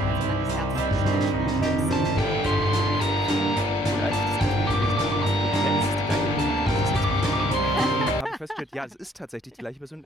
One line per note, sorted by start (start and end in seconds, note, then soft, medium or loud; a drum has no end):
0.00 0.16 C2 medium
0.00 0.74 C3 medium
0.00 1.33 C3 medium
0.00 0.20 D#3 medium
0.00 0.19 G3 medium
0.00 0.75 G3 medium
0.00 0.74 C4 medium
0.00 0.48 D#4 medium
0.00 2.12 D#4 medium
0.00 0.76 G4 medium
0.00 2.12 G4 medium
0.00 2.12 C5 medium
0.00 0.20 D5 medium
0.00 2.12 G5 medium
0.21 0.44 C2 medium
0.21 0.76 G3 medium
0.21 0.77 C5 medium
0.21 closed hi-hat medium
0.48 0.71 C2 medium
0.48 1.05 D#3 medium
0.48 closed hi-hat medium
0.75 1.00 C2 medium
0.75 2.16 C3 medium
0.75 1.87 G3 medium
0.75 2.16 G3 medium
0.75 2.14 C4 medium
0.75 1.05 D#5 medium
0.75 closed hi-hat medium
0.91 kick medium
0.91 snare soft
1.04 1.28 G2 medium
1.04 2.17 D#3 medium
1.04 1.61 C5 medium
1.04 snare soft
1.19 snare soft
1.32 1.56 C2 medium
1.32 2.17 D#4 medium
1.47 snare medium
1.60 2.07 F1 medium
1.60 2.18 G4 medium
1.60 1.89 D#5 medium
1.60 snare medium
1.88 2.16 G3 medium
1.88 2.17 C5 medium
1.88 snare medium
1.92 2.18 A5 medium
2.03 snare medium
2.15 2.38 G1 medium
2.15 3.57 G2 medium
2.15 2.24 G2 medium
2.15 2.25 D3 medium
2.15 6.61 A#3 medium
2.15 6.61 D4 medium
2.15 8.21 G4 medium
2.15 2.45 A4 medium
2.15 6.61 G5 medium
2.15 2.46 G5 medium
2.15 kick medium
2.15 snare soft
2.15 crash loud
2.25 2.32 G2 soft
2.25 2.32 D3 soft
2.32 2.39 G2 medium
2.32 2.40 D3 medium
2.39 2.47 G2 soft
2.39 2.48 D3 soft
2.44 2.67 G1 medium
2.44 2.55 G2 medium
2.44 4.68 G4 medium
2.44 3.02 A4 medium
2.44 2.53 C6 medium
2.44 kick medium
2.44 closed hi-hat medium
2.48 2.55 D3 medium
2.54 2.62 G2 soft
2.54 2.63 D3 medium
2.54 2.62 C6 medium
2.59 2.70 G2 medium
2.59 kick medium
2.63 2.70 D3 medium
2.63 2.68 C6 medium
2.69 2.94 G1 medium
2.69 2.78 G2 soft
2.69 2.78 D3 medium
2.69 2.77 C6 medium
2.73 3.84 D4 medium
2.73 snare soft
2.73 closed hi-hat medium
2.78 2.84 G2 medium
2.78 2.86 D3 medium
2.78 2.87 C6 medium
2.85 2.92 G2 soft
2.85 2.94 D3 medium
2.85 2.93 C6 medium
2.94 3.00 G2 medium
2.94 3.02 D3 medium
2.94 3.00 C6 medium
3.00 3.22 G1 medium
3.00 3.08 G2 medium
3.00 3.09 D3 medium
3.00 3.57 G3 medium
3.00 3.27 A#4 medium
3.00 3.29 A#5 medium
3.00 closed hi-hat medium
3.09 3.16 G2 medium
3.09 3.15 D3 medium
3.16 3.23 G2 soft
3.16 3.23 D3 medium
3.23 3.31 G2 medium
3.23 3.32 D3 medium
3.28 3.50 G2 medium
3.28 3.39 G2 soft
3.28 4.12 A#3 medium
3.28 3.57 A#4 medium
3.28 3.55 A#5 medium
3.28 snare soft
3.28 closed hi-hat medium
3.33 3.40 D3 medium
3.39 3.46 G2 medium
3.39 3.47 D3 medium
3.47 3.54 G2 medium
3.47 3.55 D3 medium
3.54 3.79 G1 medium
3.54 3.61 G2 medium
3.54 3.63 D3 medium
3.54 5.25 G3 medium
3.54 3.84 D5 medium
3.54 closed hi-hat medium
3.62 3.69 G2 medium
3.62 3.70 D3 medium
3.69 3.77 G2 medium
3.69 3.78 D3 medium
3.77 3.84 G2 soft
3.77 3.86 D3 medium
3.84 4.06 G1 medium
3.84 3.92 G2 medium
3.84 3.93 D3 medium
3.84 4.96 D4 medium
3.84 4.41 D5 medium
3.84 snare soft
3.84 closed hi-hat medium
3.93 3.99 G2 soft
3.93 4.01 D3 soft
4.00 4.08 G2 medium
4.00 4.09 D3 medium
4.08 4.34 G1 medium
4.08 4.16 G2 soft
4.08 4.16 D3 medium
4.08 4.39 A5 medium
4.13 4.22 G2 medium
4.13 4.24 D3 medium
4.13 5.52 A#3 medium
4.13 closed hi-hat medium
4.23 4.30 G2 soft
4.23 4.31 D3 soft
4.31 4.39 G2 medium
4.31 4.39 D3 medium
4.40 4.63 G1 medium
4.40 4.47 G2 medium
4.40 5.81 G2 medium
4.40 4.47 D3 medium
4.40 4.69 C5 medium
4.40 4.69 G5 medium
4.40 kick medium
4.40 snare soft
4.40 closed hi-hat medium
4.48 4.55 G2 soft
4.48 4.56 D3 soft
4.55 4.63 G2 medium
4.55 4.64 D3 medium
4.64 4.70 G2 soft
4.64 4.70 D3 soft
4.64 4.74 D6 medium
4.68 4.92 G1 medium
4.68 4.78 G2 medium
4.68 4.78 D3 medium
4.68 6.94 G4 medium
4.68 4.96 A#4 medium
4.68 kick medium
4.68 closed hi-hat medium
4.74 4.82 D6 medium
4.78 4.86 G2 soft
4.78 4.86 D3 soft
4.82 4.90 D6 medium
4.82 kick medium
4.87 4.93 G2 medium
4.87 4.94 D3 medium
4.87 4.97 D6 medium
4.93 5.01 G2 soft
4.93 5.02 D3 soft
4.97 5.19 G1 medium
4.97 6.09 D4 medium
4.97 5.54 A#4 medium
4.97 5.04 D6 medium
4.97 snare soft
4.97 closed hi-hat medium
5.03 5.10 G2 medium
5.03 5.10 D3 medium
5.03 5.12 D6 medium
5.10 5.17 G2 soft
5.10 5.18 D3 soft
5.10 5.20 D6 medium
5.17 5.25 G2 medium
5.17 5.26 D3 medium
5.23 5.47 G1 medium
5.23 5.32 G2 medium
5.23 5.34 D3 soft
5.23 5.81 G3 medium
5.23 5.52 A#5 medium
5.23 closed hi-hat medium
5.32 5.40 G2 medium
5.32 5.42 D3 medium
5.40 5.48 G2 medium
5.40 5.49 D3 medium
5.49 5.56 G2 medium
5.49 5.75 G2 medium
5.49 5.57 D3 medium
5.49 6.37 A#3 medium
5.53 5.63 G2 soft
5.53 5.64 D3 medium
5.53 6.10 D5 medium
5.53 5.79 A#5 medium
5.53 snare medium
5.53 closed hi-hat medium
5.64 5.71 G2 medium
5.64 5.72 D3 medium
5.72 5.79 G2 soft
5.72 5.80 D3 soft
5.81 6.03 G1 medium
5.81 5.87 G2 medium
5.81 5.87 D3 medium
5.81 7.49 G3 medium
5.81 closed hi-hat medium
5.87 5.94 G2 medium
5.87 5.95 D3 medium
5.94 6.02 G2 medium
5.94 6.02 D3 medium
6.03 6.10 G2 soft
6.03 6.10 D3 soft
6.09 6.31 G1 medium
6.09 6.18 G2 medium
6.09 6.18 D3 medium
6.09 6.66 D4 medium
6.09 6.65 A#4 medium
6.09 snare medium
6.09 closed hi-hat medium
6.18 6.25 G2 soft
6.18 6.26 D3 soft
6.26 6.34 G2 medium
6.26 6.34 D3 medium
6.34 6.68 D2 medium
6.34 6.42 G2 soft
6.34 6.41 D3 soft
6.34 6.66 A#3 medium
6.39 6.47 G2 medium
6.39 6.50 D3 medium
6.39 6.66 A5 medium
6.39 closed hi-hat medium
6.48 6.56 G2 soft
6.48 6.56 D3 soft
6.57 6.65 G2 soft
6.57 6.65 D3 soft
6.66 6.88 C2 loud
6.66 8.06 C3 medium
6.66 6.73 C3 medium
6.66 6.75 G3 medium
6.66 8.21 D#4 medium
6.66 6.93 A#4 medium
6.66 8.21 C5 medium
6.66 6.95 G5 medium
6.66 8.21 G5 medium
6.66 kick medium
6.66 snare medium
6.66 crash medium
6.74 6.81 C3 soft
6.74 6.82 G3 medium
6.82 6.89 C3 medium
6.82 6.90 G3 medium
6.89 6.97 C3 soft
6.89 6.97 G3 medium
6.95 7.17 C2 medium
6.95 7.04 C3 soft
6.95 7.05 G3 medium
6.95 8.21 G4 medium
6.95 7.51 A#4 medium
6.95 7.03 D6 medium
6.95 kick medium
6.95 closed hi-hat medium
7.04 7.11 C3 soft
7.04 7.12 G3 medium
7.04 7.11 D6 medium
7.09 7.19 C3 medium
7.09 7.18 D6 medium
7.09 kick medium
7.13 7.21 G3 medium
7.18 7.44 C2 medium
7.18 7.27 C3 soft
7.18 7.28 G3 medium
7.18 7.25 D6 medium
7.22 8.21 D#4 medium
7.22 7.33 D6 medium
7.22 snare medium
7.22 closed hi-hat medium
7.28 7.34 C3 medium
7.28 7.36 G3 medium
7.33 7.42 C3 soft
7.33 7.44 G3 medium
7.33 7.40 D6 medium
7.40 7.50 C3 medium
7.40 7.47 D6 medium
7.44 7.51 G3 medium
7.50 7.72 C2 medium
7.50 7.57 C3 soft
7.50 8.05 G3 medium
7.50 7.58 G3 medium
7.50 7.78 C5 medium
7.50 closed hi-hat medium
7.54 7.65 C3 medium
7.54 7.80 C6 medium
7.59 7.66 G3 medium
7.66 7.74 C3 soft
7.66 7.74 G3 medium
7.74 7.81 C3 medium
7.74 7.82 G3 medium
7.79 8.01 C3 medium
7.79 7.89 C3 medium
7.79 7.90 G3 medium
7.79 8.21 C4 medium
7.79 8.07 C5 medium
7.79 8.06 C6 medium
7.79 snare medium
7.79 closed hi-hat medium
7.89 7.97 C3 medium
7.89 7.97 G3 medium
7.97 8.04 C3 medium
7.97 8.05 G3 medium
8.05 8.21 C2 medium
8.05 8.11 C3 medium
8.05 8.21 G3 medium
8.05 8.13 G3 medium
8.05 8.21 D#5 medium
8.05 closed hi-hat medium
8.11 8.19 C3 soft
8.11 8.20 G3 medium